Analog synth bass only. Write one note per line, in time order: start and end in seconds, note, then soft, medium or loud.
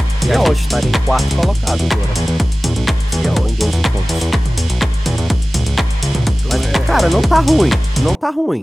0.22 0.32 C#2 medium
0.34 0.44 C#2 medium
0.70 0.80 C#2 loud
0.82 0.92 G#1 medium
1.19 1.29 C#2 loud
1.31 1.41 C#2 medium
1.67 1.77 E2 medium
1.79 1.89 E2 medium
2.16 2.25 E2 medium
2.28 2.37 E2 medium
2.64 2.74 E2 loud
2.76 2.86 B1 medium
3.12 3.22 E2 loud
3.24 3.34 E2 medium
3.61 3.70 E2 medium
3.73 3.82 E2 medium
4.09 4.19 E2 medium
4.21 4.31 E2 medium
4.57 4.67 E2 loud
4.70 4.79 B1 medium
5.06 5.16 E2 loud
5.18 5.28 E2 medium
5.54 5.64 C#2 loud
5.66 5.76 C#2 medium
6.03 6.12 C#2 medium
6.15 6.24 C#2 medium
6.51 6.61 C#2 medium
6.63 6.73 G#1 medium
6.99 7.09 C#2 loud
7.12 7.21 C#2 medium
7.48 7.58 C#2 medium
7.60 7.70 C#2 medium
7.96 8.06 C#2 medium
8.08 8.15 C#2 medium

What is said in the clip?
E Seria a gente ótimo. estaria em quarto colocado agora, Seria com ótimo. 12 pontos. Então, Mas, é- cara, é- não tá ruim, não tá ruim.